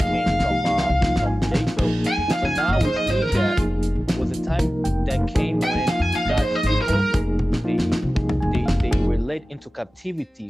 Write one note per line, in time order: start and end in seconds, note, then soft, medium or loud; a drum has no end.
0.00 0.12 F1 medium
0.00 0.42 F3 medium
0.00 0.42 A#3 medium
0.00 0.42 D#4 medium
0.00 0.43 G#4 medium
0.00 1.23 F5 medium
0.00 kick loud
0.00 closed hi-hat medium
0.26 0.37 F1 medium
0.26 snare medium
0.39 0.86 C2 medium
0.39 snare medium
0.50 0.93 F3 medium
0.50 0.93 A#3 medium
0.50 0.93 D#4 medium
0.50 0.94 G4 medium
0.65 snare medium
0.78 snare medium
0.89 1.13 C2 medium
1.00 1.75 F3 medium
1.00 1.76 A#3 medium
1.00 1.76 D#4 medium
1.00 1.78 F4 medium
1.00 kick loud
1.00 snare medium
1.16 1.51 G#1 medium
1.16 snare medium
1.26 1.50 G#5 medium
1.42 snare medium
1.52 1.65 A#1 medium
1.52 1.76 F5 medium
1.52 snare loud
1.67 snare medium
1.77 2.02 A#1 medium
1.77 2.20 F3 medium
1.77 2.20 A#3 medium
1.77 2.21 D#4 medium
1.77 2.21 G#4 medium
1.77 kick loud
1.77 crash loud
2.04 2.30 G#5 medium
2.04 snare soft
2.04 closed hi-hat medium
2.17 2.29 F2 medium
2.28 2.71 F3 medium
2.28 2.72 A#3 medium
2.28 2.72 D#4 medium
2.28 2.72 F4 medium
2.28 snare loud
2.28 closed hi-hat medium
2.32 2.45 F5 medium
2.42 2.54 F2 medium
2.42 2.58 G#5 medium
2.55 2.69 F5 medium
2.55 muted upright bass stroke soft
2.55 snare soft
2.55 closed hi-hat medium
2.68 2.80 G#1 medium
2.73 2.83 D#5 medium
2.81 3.56 F3 medium
2.81 3.56 A#3 medium
2.81 3.56 D#4 medium
2.81 3.57 G#4 medium
2.81 kick loud
2.81 snare soft
2.81 closed hi-hat medium
2.85 2.95 C5 medium
2.93 3.07 D#5 medium
2.93 muted upright bass stroke soft
3.06 3.18 G#1 medium
3.06 snare soft
3.06 closed hi-hat medium
3.10 3.22 C5 medium
3.22 3.33 A#4 medium
3.31 3.43 G2 medium
3.31 closed hi-hat medium
3.36 3.58 F4 medium
3.57 3.93 F1 medium
3.57 4.00 F3 medium
3.57 4.00 A#3 medium
3.57 4.00 D#4 medium
3.57 4.00 G#4 medium
3.57 kick loud
3.57 closed hi-hat medium
3.83 closed hi-hat medium
3.95 4.19 A#1 medium
4.07 4.51 F3 medium
4.07 4.51 A#3 medium
4.07 4.51 D#4 medium
4.07 4.51 F4 medium
4.07 snare loud
4.07 closed hi-hat medium
4.21 4.33 F2 medium
4.34 muted upright bass stroke soft
4.34 closed hi-hat medium
4.47 4.82 C2 medium
4.58 5.34 F3 medium
4.58 5.34 A#3 medium
4.58 5.34 D#4 medium
4.58 5.35 A#4 medium
4.58 kick loud
4.58 closed hi-hat medium
4.84 5.08 F1 medium
4.84 5.08 G5 medium
4.84 closed hi-hat medium
5.09 5.22 F1 medium
5.09 5.33 F5 medium
5.09 closed hi-hat medium
5.35 5.59 A#1 medium
5.35 5.78 F3 medium
5.35 5.78 A#3 medium
5.35 5.78 D#4 medium
5.35 5.79 G#4 loud
5.35 kick loud
5.35 closed hi-hat medium
5.61 5.87 G#5 medium
5.61 closed hi-hat medium
5.74 5.86 F2 medium
5.85 6.29 F3 medium
5.85 6.29 A#3 medium
5.85 6.29 D#4 medium
5.85 6.29 F4 medium
5.85 snare loud
5.85 closed hi-hat medium
5.89 6.02 F5 medium
6.00 6.11 F2 medium
6.00 6.13 G#5 medium
6.12 6.29 F5 medium
6.12 muted upright bass stroke soft
6.12 snare soft
6.12 closed hi-hat medium
6.25 6.37 G#1 medium
6.29 6.42 D#5 medium
6.37 7.12 F3 medium
6.37 7.12 A#3 medium
6.37 7.13 D#4 medium
6.37 7.13 G#4 medium
6.37 kick loud
6.37 closed hi-hat medium
6.42 6.55 C5 medium
6.51 muted upright bass stroke soft
6.55 6.67 D#5 medium
6.63 6.75 G#1 medium
6.63 6.77 C5 medium
6.63 closed hi-hat medium
6.82 6.91 A#4 medium
6.88 7.00 G2 loud
6.88 closed hi-hat medium
6.93 7.16 A#4 medium
7.13 7.49 F1 medium
7.13 7.56 F3 medium
7.13 7.57 A#3 medium
7.13 7.57 D#4 medium
7.13 7.57 G#4 medium
7.13 kick loud
7.13 closed hi-hat medium
7.39 high tom medium
7.52 7.76 A#1 medium
7.52 snare medium
7.64 8.07 F3 medium
7.64 8.07 A#3 medium
7.64 8.08 D#4 medium
7.64 8.08 F4 medium
7.78 7.90 F2 medium
7.78 snare medium
7.91 muted upright bass stroke soft
7.91 snare medium
8.02 8.38 C2 medium
8.15 8.90 F3 medium
8.15 8.90 A#3 medium
8.15 8.90 D#4 medium
8.15 8.90 G#4 medium
8.15 kick loud
8.29 mid tom medium
8.40 8.66 F1 medium
8.40 8.65 G#5 medium
8.55 floor tom medium
8.66 8.79 F1 medium
8.66 8.90 F5 medium
8.66 snare loud
8.80 kick medium
8.91 9.17 F1 medium
8.91 9.15 F3 medium
8.91 9.16 A#3 medium
8.91 9.15 D#4 medium
8.91 9.15 G#4 medium
8.91 kick loud
8.91 ride bell medium